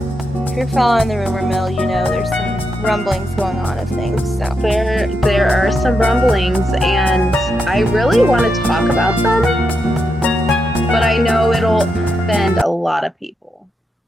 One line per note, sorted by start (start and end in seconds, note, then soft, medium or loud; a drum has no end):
0.00 0.84 C#2 medium
0.10 shaker soft
0.20 cajon slap medium
0.20 shaker medium
0.33 0.58 A#3 medium
0.33 0.58 C#4 medium
0.33 0.58 F#4 medium
0.33 cajon slap soft
0.33 shaker soft
0.47 cajon bass medium
0.47 shaker medium
0.61 cajon slap medium
0.61 shaker soft
0.72 0.99 A#3 medium
0.72 0.99 C#4 medium
0.72 0.99 F#4 medium
0.72 cajon slap soft
0.72 shaker medium
0.87 cajon slap soft
0.87 shaker soft
1.00 1.36 F#1 medium
1.00 cajon bass medium
1.00 shaker medium
1.25 1.34 A#3 medium
1.25 1.34 D#4 medium
1.25 1.34 F#4 medium
1.25 cajon slap medium
1.25 shaker medium
1.40 1.89 F#1 medium
1.40 1.64 A#3 medium
1.40 1.64 D#4 medium
1.40 1.64 F#4 medium
1.40 cajon slap soft
1.40 shaker soft
1.52 cajon bass medium
1.52 shaker medium
1.67 cajon slap medium
1.78 2.19 A#3 medium
1.78 2.19 D#4 medium
1.78 2.20 F#4 medium
1.78 1.85 D#5 medium
1.78 cajon slap soft
1.78 shaker medium
1.87 1.93 D#5 medium
1.94 2.95 A#1 medium
1.94 1.99 D#5 medium
1.94 cajon slap soft
2.00 2.07 D#5 medium
2.06 2.15 D#5 medium
2.06 cajon bass loud
2.06 shaker medium
2.16 2.24 D#5 medium
2.16 shaker soft
2.32 2.86 F#5 loud
2.32 cajon slap medium
2.32 shaker medium
2.44 2.69 A#3 medium
2.44 2.69 D#4 soft
2.44 2.69 F#4 medium
2.44 cajon slap soft
2.44 shaker soft
2.59 cajon bass medium
2.59 shaker medium
2.73 cajon slap medium
2.73 shaker soft
2.84 3.11 A#3 medium
2.84 3.11 D#4 medium
2.84 3.11 F4 medium
2.84 4.65 F5 medium
2.84 cajon slap soft
2.84 shaker medium
2.99 cajon slap soft
2.99 shaker soft
3.11 3.48 F1 medium
3.11 cajon bass medium
3.11 shaker medium
3.27 shaker soft
3.37 3.46 A3 medium
3.37 3.46 C4 medium
3.37 3.46 F4 medium
3.37 cajon slap medium
3.37 shaker medium
3.51 4.01 F1 medium
3.51 3.75 A3 medium
3.51 3.75 C4 medium
3.51 3.75 F4 medium
3.51 cajon slap soft
3.64 cajon bass medium
3.64 shaker medium
3.79 cajon slap medium
3.79 shaker soft
3.90 4.31 A3 medium
3.90 4.31 C4 medium
3.90 4.31 F4 medium
3.90 cajon slap soft
3.90 shaker medium
4.05 5.06 C2 medium
4.05 cajon slap soft
4.05 shaker soft
4.17 cajon bass loud
4.17 shaker medium
4.32 shaker soft
4.44 cajon slap medium
4.44 shaker medium
4.57 4.81 A3 medium
4.57 4.81 C4 medium
4.57 4.81 F4 medium
4.57 cajon slap soft
4.57 shaker soft
4.70 cajon bass medium
4.70 shaker medium
4.86 shaker soft
4.95 5.22 A3 medium
4.95 5.22 C4 medium
4.95 5.22 F4 medium
4.95 cajon slap soft
4.95 shaker medium
5.11 cajon slap soft
5.11 shaker soft
5.23 5.59 C2 loud
5.23 5.30 F#4 medium
5.23 5.30 D#5 medium
5.23 cajon bass loud
5.23 shaker medium
5.31 5.38 D#5 soft
5.36 5.52 C4 medium
5.36 5.51 D#4 medium
5.36 5.52 F#4 medium
5.36 5.45 D#5 medium
5.46 5.51 D#5 medium
5.46 cajon slap medium
5.46 shaker medium
5.53 5.60 D#5 medium
5.61 6.50 C2 medium
5.61 5.86 C4 medium
5.61 5.86 D#4 medium
5.61 5.86 F#4 medium
5.61 5.67 D#5 soft
5.61 cajon slap soft
5.68 5.74 D#5 medium
5.75 5.82 D#5 soft
5.75 cajon bass medium
5.75 shaker medium
5.83 5.91 D#5 medium
6.00 6.33 C4 medium
6.00 6.33 D#4 medium
6.00 6.33 F#4 medium
6.00 6.77 A#4 medium
6.00 6.83 F#5 medium
6.00 cajon slap medium
6.00 shaker medium
6.17 cajon slap soft
6.17 shaker soft
6.29 cajon bass loud
6.29 shaker medium
6.53 7.33 C2 medium
6.53 6.62 C4 medium
6.53 6.62 D#4 medium
6.53 6.62 F#4 medium
6.53 cajon slap medium
6.53 shaker medium
6.68 6.92 C4 medium
6.68 6.92 D#4 medium
6.68 6.92 F#4 medium
6.68 cajon slap soft
6.68 shaker soft
6.81 6.89 C5 medium
6.81 6.89 G#5 medium
6.81 cajon bass medium
6.81 shaker medium
6.90 6.96 G#5 medium
6.97 7.02 G#5 medium
7.03 7.30 C4 medium
7.03 7.30 D#4 medium
7.03 7.09 G#5 medium
7.03 cajon slap soft
7.03 shaker loud
7.07 7.31 F#4 medium
7.07 7.19 G#5 medium
7.20 7.27 G#5 medium
7.20 cajon slap soft
7.20 shaker soft
7.33 7.70 A#1 loud
7.33 9.13 D5 medium
7.33 9.14 A#5 loud
7.33 cajon bass loud
7.33 shaker medium
7.47 7.62 A#3 medium
7.47 7.62 D4 medium
7.47 7.62 F4 medium
7.60 cajon slap medium
7.60 shaker loud
7.73 8.61 A#1 medium
7.73 7.97 A#3 medium
7.73 7.97 D4 medium
7.73 7.97 F4 medium
7.73 cajon slap soft
7.86 8.10 A#4 medium
7.86 cajon bass medium
7.86 shaker medium
8.11 8.44 A#3 loud
8.11 8.44 D4 medium
8.11 8.44 F4 loud
8.11 8.38 C5 medium
8.11 cajon slap medium
8.11 shaker medium
8.27 cajon slap soft
8.27 shaker soft
8.38 8.63 D5 loud
8.38 cajon bass loud
8.38 shaker medium
8.64 9.43 A#1 medium
8.64 8.73 A#3 medium
8.64 8.73 D4 medium
8.64 8.73 F4 medium
8.64 8.89 D5 medium
8.64 cajon slap medium
8.64 shaker loud
8.78 9.02 A#3 medium
8.78 9.02 D4 medium
8.78 9.02 F4 loud
8.78 cajon slap soft
8.78 shaker soft
8.91 9.32 F5 loud
8.91 cajon bass medium
8.91 shaker medium
9.17 9.41 A#3 medium
9.17 9.41 D4 medium
9.17 9.41 F4 loud
9.17 cajon slap soft
9.17 shaker loud
9.31 cajon slap soft
9.31 shaker soft
9.43 9.80 D#2 loud
9.43 10.18 A#4 medium
9.43 10.26 F#5 loud
9.43 cajon bass loud
9.43 shaker medium
9.57 9.73 A#3 medium
9.57 9.73 D#4 medium
9.57 9.73 F#4 medium
9.69 cajon slap medium
9.69 shaker medium
9.84 10.71 D#2 medium
9.84 10.07 A#3 medium
9.84 10.08 D#4 medium
9.84 10.08 F#4 medium
9.84 cajon slap soft
9.96 cajon bass medium
9.96 shaker medium
10.21 10.54 A#3 medium
10.21 10.54 D#4 medium
10.21 10.54 F#4 medium
10.21 10.36 C#5 medium
10.21 10.36 A#5 loud
10.21 cajon slap medium
10.21 shaker medium
10.36 cajon slap soft
10.36 shaker soft
10.49 10.86 C#5 medium
10.49 10.91 G#5 loud
10.49 cajon bass loud
10.49 shaker medium
10.74 11.54 D#2 medium
10.74 10.83 A#3 medium
10.74 10.83 D#4 medium
10.74 10.83 F4 medium
10.74 cajon slap medium
10.74 shaker medium
10.89 11.12 A#3 medium
10.89 11.12 D#4 medium
10.89 11.12 F#4 medium
10.89 11.25 A#4 medium
10.89 11.29 F#5 medium
10.89 cajon slap soft
10.89 shaker soft
11.02 cajon bass medium
11.02 shaker medium
11.27 11.51 A#3 medium
11.27 11.51 D#4 medium
11.27 11.52 F#4 medium
11.27 11.35 G#4 medium
11.27 11.34 F5 medium
11.27 cajon slap soft
11.27 shaker loud
11.36 11.43 F5 medium
11.42 11.50 F5 medium
11.42 cajon slap soft
11.42 shaker soft
11.52 11.90 F2 loud
11.52 11.58 F5 medium
11.52 cajon bass loud
11.52 shaker medium
11.59 11.65 F5 medium
11.67 11.83 A3 medium
11.67 11.83 C4 medium
11.67 11.83 F4 medium
11.67 11.72 F5 soft
11.73 11.78 F5 medium
11.79 11.87 F5 soft
11.79 cajon slap loud
11.79 shaker medium
11.88 11.95 F5 medium
11.94 12.62 F2 medium
11.94 12.18 A3 medium
11.94 12.18 C4 medium
11.94 12.18 F4 medium
11.94 12.02 F5 soft
11.94 cajon slap soft
11.94 shaker soft
12.04 12.10 F5 medium
12.04 cajon bass medium
12.04 shaker medium
12.11 12.18 F5 soft
12.19 12.25 F5 medium
12.33 12.62 A3 medium
12.33 12.62 C4 medium
12.33 12.62 F4 medium
12.33 12.57 A4 medium
12.33 cajon slap soft
12.33 shaker medium
12.47 cajon slap medium
12.47 shaker soft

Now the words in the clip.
If you're following the rumor mill, you know there's some rumblings going on of things. So There, there are some rumblings, and I really want to talk about them, but I know it'll offend a lot of people